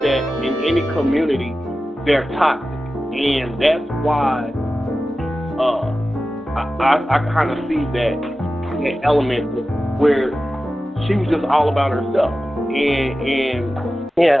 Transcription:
X:1
M:4/4
L:1/8
Q:"Swing" 1/4=187
K:F
V:1 name="Saxophone section"
[B,EGc] [B,EGd]6 z | z8 | z8 | z8 |
z8 | z8 | z8 | z8 |
z8 | z8 | z8 |]
V:2 name="Grand piano"
C,,2 [A,B,CDE] z G,,,2 [A,B,CDE] z | F,,2 [G,A,DF] z C,,2 [G,A,DF] z | C,,2 [G,A,DF] z C,,2 [G,A,DF] z | [B,,,D,]2 [A,B,CD] z [F,,,A,,]2 [A,B,CD] z |
[E,,E,]2 [E,G,D] z A,,,2 [G,A,^C] z | D,,2 [F,CDE] z A,,,2 [F,CDE] z | C,,2 [B,C_E] z F,,2 [F,A,E] z | B,,,2 [A,B,D] z [F,,,A,,]2 [A,B,D] z |
D,,2 [^F,CD] z A,,,2 [F,CD] z | G,,2 [G,A,B,F] z D,,2 [G,A,B,F] z | C,,2 [B,CE] z G,,,2 [B,CE] z |]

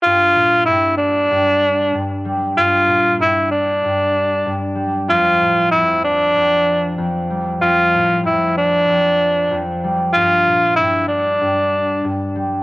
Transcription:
X:1
M:4/4
L:1/16
Q:"Swing 16ths" 1/4=95
K:Gdor
V:1 name="Tenor saxophone"
F4 E2 D6- D z3 | F4 E2 D6- D z3 | F4 E2 D6- D z3 | F4 E2 D6- D z3 |
F4 E2 D6- D z3 |]
V:2 name="Harp" clef=bass
G,,2 B,,2 G,,4 G,,4 G,,2 G,2 | G,,2 B,,2 G,,4 G,,4 G,,2 G,2 | F,,2 A,,2 F,,4 F,,4 F,,2 G,2 | F,,2 A,,2 F,,4 F,,4 F,,2 G,2 |
G,,2 B,,2 G,,4 G,,4 G,,2 G,2 |]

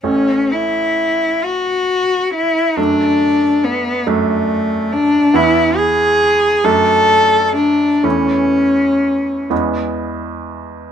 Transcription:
X:1
M:6/8
L:1/8
Q:3/8=44
K:A
V:1 name="Cello"
C E2 F2 E | D2 B, A,2 D | E G2 A2 D | C3 z3 |]
V:2 name="Grand piano"
[A,,,A,C]6 | [F,,A,D]3 [F,,A,D]3 | [E,,E,B,E]3 [F,,A,D]3 | [E,,E,A,C]3 [E,,E,G,B,]3 |]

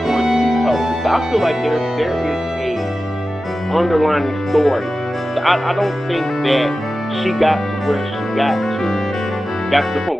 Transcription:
X:1
M:3/4
L:1/16
Q:1/4=90
K:Em
V:1 name="Violin"
f3 g a2 g f e2 ^d2 | e8 z4 | [K:G] B4 d4 B4 | A4 d4 B4 |
c8 A4 |]
V:2 name="Oboe"
B6 z2 B4 | G4 G3 A B2 C2 | [K:G] D3 E F2 E2 D F E2 | F A G2 A2 F2 G2 D F |
E3 F G2 F D E2 F2 |]
V:3 name="Harpsichord"
[B,FA]4 [B,EG]4 [B,FA]4 | z4 [B,EG]4 [B,EG]4 | [K:G] z2 [B,DG]4 [B,DG]4 [B,DG]2 | z2 [CDF]4 [CDF]2 z2 [B,D]2 |
z2 [A,CE]4 [A,CE]4 [A,CE]2 |]
V:4 name="Harpsichord" clef=bass
^D,,4 E,,4 B,,4 | E,,4 G,,4 F,,4 | [K:G] G,,4 B,,4 C,4 | D,4 A,,4 G,,4 |
A,,4 G,,4 F,,4 |]
V:5 name="Cello" clef=bass
^D,,4 E,,4 B,,4 | E,,4 G,,4 F,,4 | [K:G] G,,4 B,,4 C,4 | D,4 A,,4 G,,4 |
A,,4 G,,4 F,,4 |]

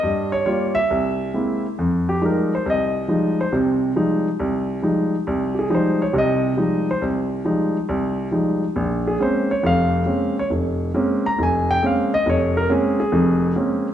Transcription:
X:1
M:4/4
L:1/8
Q:"Swing" 1/4=138
K:Fm
V:1 name="Grand piano"
e d d =e4 z | z G B c e3 c | z8 | z [GA] c d e3 c |
z8 | z A c d f3 d | z3 b a g f e | d B A A4- A |]
V:2 name="Grand piano" clef=bass
G,,2 [G,B,F] z C,,2 [^G,B,C=E] z | F,,2 [F,G,A,E] z C,,2 [F,G,A,E] z | [C,,C,]2 [F,G,A,E] z C,,2 [F,G,A,E] z | C,,2 [F,G,A,E] z [C,,C,]2 [F,G,A,E] z |
C,,2 [F,G,A,E] z C,,2 [F,G,A,E] z | B,,,2 [A,B,CD] z [F,,,F,,]2 [A,B,CD] z | F,,,2 [A,B,CD] z F,,,2 [A,B,CD] z | F,,,2 [A,B,CD] z [F,,,F,,]2 [A,B,CD] z |]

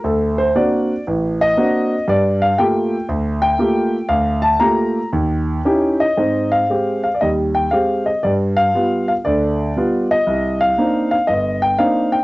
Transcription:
X:1
M:4/4
L:1/16
Q:"Swing" 1/4=118
K:Gm
V:1 name="Grand piano"
A2 c2 d4 z2 e6 | d2 f2 g4 z2 g6 | f2 a2 b4 z6 e2- | e2 f4 f3/2 d/2 e2 g2 f2 e2 |
d2 f4 f2 d6 e2- | e2 f4 f2 e2 g2 f2 g2 |]
V:2 name="Grand piano"
D,,4 [B,CD^F]2 z2 A,,,4 [B,CDF]2 z2 | G,,4 [A,B,FG]2 z2 D,,4 [A,B,FG]2 z2 | D,,4 [A,B,FG]2 z2 E,,4 [_DE_FG]2 z2 | [_A,,C]4 [_A,CG]2 z2 [E,,G,]4 [A,CG]2 z2 |
G,,4 [G,=B,F]2 z2 [D,,D,]4 [G,B,F]2 z2 | C,,4 [B,CDE]2 z2 G,,,4 [B,CDE]2 z2 |]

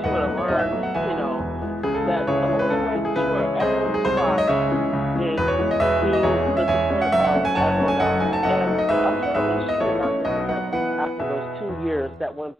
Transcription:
X:1
M:4/4
L:1/16
Q:1/4=135
K:E
V:1 name="Grand piano"
[Bdf]3 c d e2 f [Beg]6 z2 | G A2 B [EGc]3 B A3 G [EGB]2 c2 | [G^Bd]3 G B c2 d [Gce]6 z2 | B c2 d [GBe]3 d [EGc]3 e [ceg]3 f |
e f2 g [cfa]3 g [Adf]2 g a [Adf]3 d | [GBe]3 f [GBe]3 d [EAc]2 c2 [FBd]2 f2 | [Bf]4 [GBe]8 z4 |]
V:2 name="Grand piano" clef=bass
[D,,,D,,]2 [F,A,B,]2 [D,,,D,,]2 [F,A,B,]2 [E,,,E,,]2 [E,G,B,]2 [E,,,E,,]2 [E,G,B,]2 | [C,,C,]2 [E,G,E]2 [C,,C,]2 [E,G,E]2 [C,,C,]2 [E,G,E]2 [C,,C,]2 [E,G,E]2 | [^B,,,^B,,]2 [F,G,D]2 [B,,,B,,]2 [F,G,D]2 [C,,C,]2 [E,G,C]2 [C,,C,]2 [E,G,C]2 | [E,,,E,,]2 [E,G,B,]2 [E,,,E,,]2 [E,G,B,]2 [E,,,E,,]2 [G,C]2 [E,,,E,,]2 [G,C]2 |
[F,,,F,,]2 [F,A,C]2 [F,,,F,,]2 [F,A,C]2 [F,,,F,,]2 [F,A,D]2 [F,,,F,,]2 [F,A,D]2 | [G,,,G,,]2 [B,E]2 [G,,,G,,]2 [B,E]2 [A,,,A,,]2 [A,CE]2 [B,,,B,,]2 [F,B,]2 | [E,B,]4 B,,4 E,,4 z4 |]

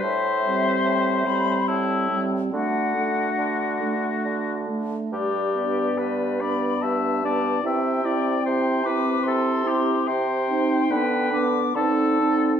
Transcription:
X:1
M:3/4
L:1/8
Q:1/4=72
K:G
V:1 name="Flute"
e3 b a z | f4 z2 | d3 b a2 | g3 d' c'2 |
g3 d' a z |]
V:2 name="Oboe"
c4 E z | F4- F z | G2 B d e d | e d c B A G |
c2 B z A2 |]
V:3 name="Clarinet"
z C2 C2 C | D D2 D2 D | z D2 D2 D | E E2 E2 E |
z _E D D E E |]
V:4 name="French horn"
z G,2 G,2 G, | A, A,2 A,2 A, | z B,2 B,2 B, | C C2 C2 C |
z C B, B, C C |]
V:5 name="Bassoon" clef=bass
A,,2 A,,2 A,,2 | D,2 D,2 D,2 | G,,2 G,,2 G,,2 | C,2 C,2 C,2 |
C,2 D,2 D,2 |]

